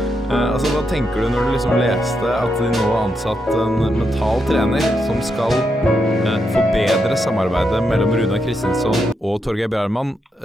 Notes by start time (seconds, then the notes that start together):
Already playing: G#1 B2 G#3 B3 C#4 F#4 A#4
0.29 B3 C#4 G#4
0.64 brush sweep, snare, hi-hat pedal
1.37 B4
1.66 B1 B3 D#5, brush sweep
1.71 F#4 A#4 C#5
2.30 A4
2.42 A#4
2.73 brush sweep, snare, hi-hat pedal
2.77 B4
3.47 E4 G#4 C#5
3.76 C#2 E3 B3 C#4 G#4, brush sweep
4.46 G#3 B3 C#4 E4
4.79 E5, brush sweep, snare, hi-hat pedal
5.14 G#2
5.48 C#3 D#5, snare
5.81 F#2 A#2 G#3 C#4 F#4, brush sweep
5.86 E4 A#4 C#5
6.55 E5
6.87 C#5, brush sweep, snare, hi-hat pedal
7.56 C#2 B4
7.89 B1 D#3 F#3 C#4 D#4 A#4, brush sweep
8.63 D#4 F#4 B4
8.87 A#2 F#3
8.93 C#4, brush sweep, snare, hi-hat pedal
8.97 D#4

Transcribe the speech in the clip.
altså, hva tenker du når du liksom leste at de nå har ansatt en mental trener som skal uh, forbedre samarbeidet mellom Runa Kristinsson og Torgeir Bjarmann,